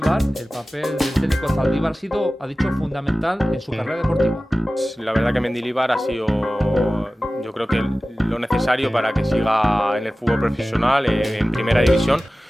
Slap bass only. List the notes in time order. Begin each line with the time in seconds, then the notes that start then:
0.06 C#2
1.01 muted slap bass stroke
1.16 C2
1.49 G#1
1.64 A1
2.13 muted slap bass stroke
2.60 C2
2.91 muted slap bass stroke
3.08 A1
3.40 A1
3.72 A2
4.03 G#1
4.19 A1
4.52 A1
5.16 C#2
6.12 muted slap bass stroke
6.28 C2
6.60 G#1
6.76 A1
7.24 muted slap bass stroke
7.72 C2
8.04 muted slap bass stroke
8.20 A1
8.52 A1
8.83 A2
9.15 G#1
9.31 A1
9.64 A1
10.27 C#2
10.59 A2
10.75 A1
11.07 A1
11.23 A2
11.40 A1
11.71 G#1
11.87 A1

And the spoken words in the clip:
El papel del técnico Zaldívar ha sido, ha dicho, fundamental en su carrera deportiva. La verdad que Mendilibar ha sido, yo creo que lo necesario para que siga en el fútbol profesional, en, primera división,